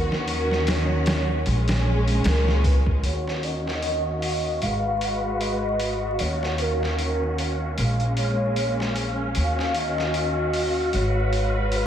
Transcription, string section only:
0.00 1.45 D#3 medium
0.00 1.45 C#4 medium
0.00 1.42 F#4 medium
1.46 3.02 A#2 medium
1.46 3.02 G#3 medium
1.46 3.02 C#4 medium
3.03 4.60 D#3 medium
3.03 4.60 C#4 medium
3.03 7.73 F#4 medium
4.61 6.18 G#3 medium
4.61 6.18 B4 medium
6.20 7.76 D#3 medium
6.20 7.76 C#4 medium
7.78 9.34 G#3 medium
7.78 9.34 A#3 medium
7.78 10.90 C#4 medium
9.35 10.91 D#3 medium
9.35 11.86 F#4 medium
10.93 11.86 G#3 medium
10.93 11.86 B4 medium

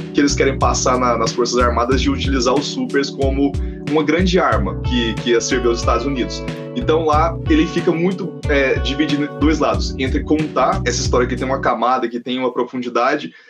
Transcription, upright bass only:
0.17 muted upright bass stroke soft
0.29 1.23 B1 medium
1.60 1.77 D2 medium
1.92 2.21 E2 loud
4.53 5.14 B1 loud
5.38 muted upright bass stroke soft
5.51 6.44 A1 medium
6.81 6.99 B1 medium
7.14 7.43 B1 loud
9.41 10.35 E2 loud
10.60 muted upright bass stroke soft
10.73 11.66 B1 medium

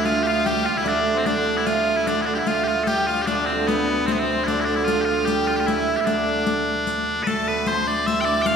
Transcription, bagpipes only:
0.05 0.23 F4 loud
0.23 0.27 G4 medium
0.27 0.46 F4 medium
0.46 0.65 G4 loud
0.65 0.77 F4 medium
0.77 0.88 E4 medium
0.88 1.18 D4 loud
1.18 1.26 C4 medium
1.26 1.57 D4 loud
1.57 1.67 E4 medium
1.67 1.97 F4 medium
1.97 2.07 E4 medium
2.07 2.22 D4 medium
2.22 2.26 E4 medium
2.26 2.35 D4 medium
2.35 2.48 E4 medium
2.35 2.38 G4 medium
2.48 2.63 F4 medium
2.63 2.84 F4 medium
2.63 2.67 G4 medium
2.84 3.07 G4 medium
2.84 2.87 A4 medium
3.07 3.22 F4 medium
3.22 3.26 G4 medium
3.26 3.46 D4 medium
3.46 3.67 C4 medium
3.67 4.06 B3 medium
4.06 4.11 C4 medium
4.11 4.19 B3 medium
4.19 4.44 C4 medium
4.44 4.61 D4 medium
4.44 4.47 E4 medium
4.61 4.65 E4 medium
4.65 4.75 D4 medium
4.75 4.85 E4 medium
4.85 5.01 F4 loud
5.01 5.25 F4 medium
5.01 5.05 G4 medium
5.25 5.47 G4 medium
5.47 5.56 F4 medium
5.56 5.67 F4 medium
5.56 5.60 G4 medium
5.67 5.96 E4 medium
5.96 6.00 G4 medium
6.00 6.06 E4 medium
6.06 7.23 D4 medium
7.23 7.48 A4 loud
7.23 7.27 B4 loud
7.48 7.68 B4 medium
7.68 7.87 C5 medium
7.87 8.06 D5 loud
8.06 8.21 E5 loud
8.21 8.25 G5 loud
8.25 8.42 D5 loud
8.42 8.46 G5 loud
8.46 8.56 F5 loud

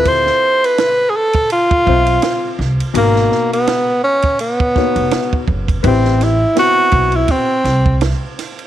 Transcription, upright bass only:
0.00 0.29 D2 medium
1.87 2.16 B1 medium
2.59 2.76 C2 medium
2.94 3.24 G#1 medium
4.96 5.09 F1 medium
5.48 5.77 F#1 medium
5.84 6.43 A1 loud
6.92 7.22 B1 medium
7.64 8.11 C2 medium

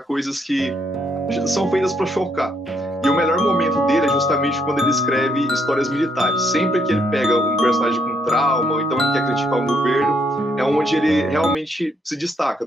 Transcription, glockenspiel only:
3.04 3.41 D#6 medium
3.38 4.12 C#6 medium
4.08 4.78 D#6 medium
4.79 5.52 D#6 medium
5.49 6.22 F6 medium
6.20 6.68 D#6 medium
7.24 7.59 D#6 medium
7.59 8.30 C#6 medium
8.29 9.00 D#6 medium
9.00 9.70 F6 medium
9.69 10.34 C#6 medium
11.44 11.55 D#6 medium

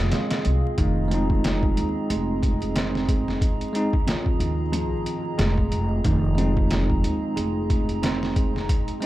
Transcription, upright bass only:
0.45 0.61 C2 loud
0.78 1.74 F1 loud
1.78 1.94 D#2 medium
2.10 3.39 F1 medium
4.40 4.92 D#2 medium
4.92 5.04 A#1 medium
5.39 5.69 F1 loud
5.72 6.02 F1 medium
6.05 7.01 F1 loud
7.04 7.20 D#2 medium
7.37 8.66 F1 medium

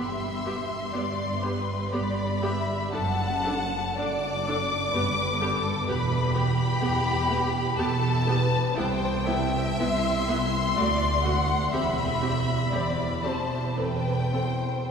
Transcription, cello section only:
0.00 0.83 G2 medium
0.94 1.81 G2 medium
1.93 2.80 G2 medium
2.92 3.86 F#2 medium
3.98 4.83 F#2 medium
4.94 5.77 G2 medium
5.88 6.71 E2 medium
6.82 7.67 E2 loud
7.78 8.65 E2 medium
8.76 9.68 C2 loud
9.80 10.67 C2 medium
10.78 11.62 D2 medium
11.72 12.60 E2 loud
12.71 13.65 E2 medium
13.78 14.78 E2 medium

